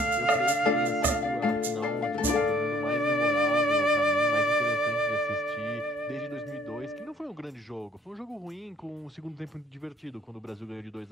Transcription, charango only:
0.00 0.27 A4 medium
0.00 0.28 D5 medium
0.00 0.29 F5 medium
0.28 0.47 A4 medium
0.28 0.47 D5 medium
0.28 0.46 F5 medium
0.47 0.64 D5 medium
0.47 0.65 F5 medium
0.65 1.01 A4 loud
0.65 1.02 D5 medium
0.65 1.02 F5 loud
1.02 1.22 A4 medium
1.02 1.23 D5 medium
1.02 1.21 F5 medium
1.22 1.41 D5 medium
1.22 1.42 F5 medium
1.42 1.81 A4 medium
1.42 1.82 D5 medium
1.42 1.82 F5 medium
1.82 2.03 A4 medium
1.82 2.02 D5 medium
1.82 2.01 F5 medium
2.02 2.24 D5 soft
2.02 2.24 F5 medium
2.18 7.02 A4 medium
2.27 7.11 D5 medium
2.35 7.20 F5 medium

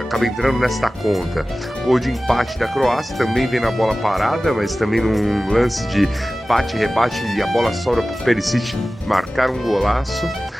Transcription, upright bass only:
0.00 0.30 D2 medium
0.41 0.84 A1 medium
0.94 1.20 G1 medium
1.21 1.47 F1 medium
1.49 1.74 A1 medium
1.75 2.00 B1 medium
2.01 2.28 C2 medium
2.29 2.55 D2 medium
2.56 2.82 E2 medium
2.83 3.09 F2 medium
3.09 3.35 G2 medium
3.37 3.62 C3 loud
3.63 3.89 B2 medium
3.90 4.16 A2 medium
4.17 4.42 G2 medium
4.43 4.69 F2 loud
4.69 4.96 D2 medium
4.97 5.23 B1 medium
5.23 5.49 C2 medium
5.50 5.76 A1 medium
5.76 6.02 A#1 medium
6.03 6.29 C2 medium
6.30 6.56 C#2 medium
6.57 6.83 D#2 medium
6.84 7.10 E2 medium
7.11 7.37 F#2 medium
7.38 7.63 G2 medium
7.64 7.90 F2 loud
7.92 8.18 D2 medium
8.19 8.33 G2 medium
8.34 muted upright bass stroke soft
8.46 8.72 B2 medium
8.72 8.98 A2 medium
9.00 9.25 E2 medium
9.26 9.52 C2 medium
9.53 9.78 A1 medium
9.79 10.05 B1 medium
10.06 10.33 C2 medium
10.34 10.49 C#2 medium

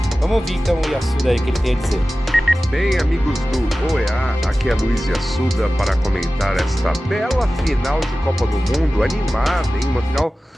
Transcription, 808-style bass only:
0.00 0.39 A#1 medium
0.40 0.83 F1 medium
1.02 1.47 C2 loud
1.48 1.55 G#1 loud
1.55 2.47 F1 loud
2.45 2.62 F2 loud
2.63 3.26 A#1 loud
3.28 3.70 F1 medium
3.71 4.08 A#1 medium
4.07 4.42 C2 medium
4.43 5.34 F1 loud
5.33 5.50 F2 medium
5.51 6.14 A#1 medium
6.15 6.58 F1 medium
6.59 6.95 A#1 medium
7.31 8.22 F1 medium
8.21 8.37 F2 loud
8.38 9.01 A#1 loud
9.03 9.45 F1 medium
9.46 9.84 A#1 medium
9.82 10.17 C2 medium
10.18 10.23 F1 loud

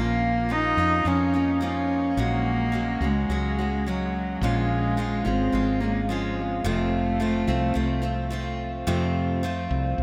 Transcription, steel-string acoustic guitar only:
0.00 0.50 A#2 medium
0.00 0.48 F3 medium
0.00 0.50 A#3 medium
0.00 0.50 C#4 medium
0.00 0.50 F4 medium
0.49 0.77 F3 medium
0.49 0.78 A#3 medium
0.49 0.78 C#4 medium
0.49 0.77 F4 medium
0.78 1.05 A#3 soft
0.78 1.06 C#4 soft
0.78 1.06 F4 medium
1.05 1.33 F3 medium
1.05 1.34 A#3 medium
1.05 1.34 C#4 medium
1.05 1.32 F4 medium
1.34 1.61 A#3 soft
1.34 1.62 C#4 soft
1.34 1.62 F4 soft
1.61 2.17 F3 medium
1.61 2.18 A#3 medium
1.61 2.18 C#4 medium
1.61 2.19 F4 medium
2.17 2.74 A#2 medium
2.17 2.71 F#3 medium
2.17 2.73 G#3 medium
2.17 2.74 C#4 medium
2.17 2.74 F#4 medium
2.72 3.01 F#3 medium
2.72 3.01 G#3 medium
2.72 3.01 C#4 medium
2.72 3.00 F#4 medium
3.02 3.29 G#3 soft
3.02 3.30 C#4 soft
3.02 3.30 F#4 medium
3.30 3.58 F#3 medium
3.30 3.58 G#3 medium
3.30 3.58 C#4 medium
3.30 3.57 F#4 medium
3.59 3.86 G#3 soft
3.59 3.87 C#4 soft
3.59 3.86 F#4 soft
3.87 4.42 F#3 medium
3.87 4.42 G#3 medium
3.87 4.43 C#4 medium
3.87 4.43 F#4 medium
4.43 4.98 A#2 medium
4.43 4.97 F3 medium
4.43 4.97 G#3 medium
4.43 4.98 C#4 medium
4.43 4.99 F4 medium
4.97 5.25 F3 medium
4.97 5.26 G#3 medium
4.97 5.24 C#4 medium
4.97 5.24 F4 medium
5.25 5.52 G#3 soft
5.25 5.53 C#4 medium
5.25 5.53 F4 medium
5.52 5.81 F3 medium
5.52 5.81 G#3 medium
5.52 5.81 C#4 medium
5.52 5.79 F4 medium
5.80 6.09 G#3 soft
5.80 6.09 C#4 soft
5.80 6.09 F4 soft
6.09 6.65 F3 medium
6.09 6.65 G#3 medium
6.09 6.65 C#4 medium
6.09 6.66 F4 medium
6.64 7.20 F2 medium
6.64 7.20 C3 medium
6.64 7.19 F3 medium
6.64 7.19 A3 medium
6.64 7.20 C4 medium
6.64 7.21 F4 medium
7.20 7.48 F3 medium
7.20 7.47 A3 medium
7.20 7.47 C4 medium
7.20 7.46 F4 medium
7.47 7.73 F3 medium
7.47 7.74 A3 medium
7.47 7.74 C4 medium
7.47 7.75 F4 medium
7.74 8.03 F3 medium
7.74 8.02 A3 medium
7.74 8.02 C4 medium
7.74 8.01 F4 medium
8.02 8.29 F3 soft
8.02 8.30 A3 medium
8.02 8.31 C4 medium
8.02 8.31 F4 medium
8.30 8.86 F3 medium
8.30 8.86 A3 medium
8.30 8.87 C4 medium
8.30 8.87 F4 medium
8.87 9.43 F2 medium
8.87 9.43 C3 medium
8.87 9.42 F3 medium
8.87 9.43 A3 medium
8.87 9.43 C4 medium
8.87 9.43 F4 medium
9.43 10.03 F3 medium
9.43 10.03 A3 medium
9.43 10.03 C4 medium
9.43 10.03 F4 medium

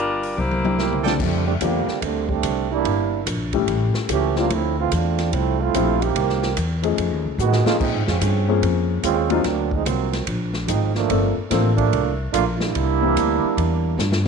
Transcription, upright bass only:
0.00 0.33 G1 medium
0.37 1.16 C2 medium
1.19 1.60 F2 medium
1.61 1.86 E2 medium
1.87 muted upright bass stroke soft
2.02 2.42 D2 medium
2.43 2.83 C2 medium
2.84 3.25 G1 medium
3.26 3.66 A#1 medium
3.67 3.93 A1 medium
4.09 4.49 C#2 medium
4.50 4.90 D2 medium
4.92 5.32 E2 medium
5.33 5.73 C2 medium
5.74 6.14 A#1 medium
6.15 6.55 C2 medium
6.57 6.97 E2 medium
6.98 7.11 F2 medium
7.11 7.24 D#2 medium
7.25 7.38 C#2 medium
7.38 7.64 A2 medium
7.66 muted upright bass stroke soft
7.80 7.94 A#2 medium
7.94 8.07 G#2 medium
8.07 8.20 F2 medium
8.21 8.61 G2 medium
8.62 9.02 F2 medium
9.04 9.44 D#2 medium
9.45 9.85 D2 medium
9.85 10.26 C2 medium
10.27 10.67 A#1 medium
10.68 11.08 G#1 medium
11.10 11.35 G1 medium
11.37 muted upright bass stroke soft
11.51 11.91 A1 loud
11.92 12.32 C2 medium
12.33 12.73 A#1 medium
12.75 13.15 C2 medium
13.16 13.41 D2 medium
13.44 muted upright bass stroke soft
13.57 13.97 E2 medium
13.98 14.27 G2 medium

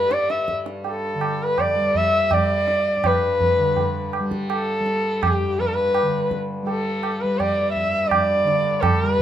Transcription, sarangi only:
0.00 0.14 B4 medium
0.12 0.32 D5 medium
0.30 0.48 E5 medium
0.89 1.44 A4 medium
1.43 1.61 B4 medium
1.60 1.98 D5 medium
1.97 2.35 E5 medium
2.33 3.08 D5 medium
3.07 4.15 B4 medium
4.52 5.24 A4 medium
5.23 5.61 G4 medium
5.60 5.68 B4 medium
5.66 5.76 A4 medium
5.74 6.32 B4 medium
6.68 7.22 A4 medium
7.21 7.40 B4 medium
7.38 7.73 D5 medium
7.73 8.10 E5 medium
8.08 8.83 D5 medium
8.81 8.99 A4 medium
8.99 9.13 A#4 medium
9.13 9.22 B4 medium

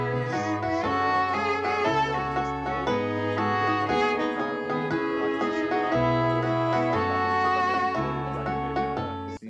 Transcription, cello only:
0.00 0.34 B3 loud
0.32 0.63 D#4 medium
0.63 0.86 E4 medium
0.84 1.35 F#4 loud
1.34 1.63 G#4 loud
1.63 1.86 G#4 loud
1.84 2.16 A4 loud
2.14 2.36 F#4 medium
2.69 2.87 C#4 medium
2.88 3.40 D#4 medium
3.38 3.88 F#4 loud
3.89 4.17 G#4 loud
4.19 4.38 D#4 medium
4.70 4.89 B3 medium
4.92 5.45 C#4 medium
5.43 5.71 D#4 medium
5.72 5.94 D#4 medium
5.93 6.43 E4 loud
6.45 6.96 E4 loud
6.95 8.47 F#4 loud

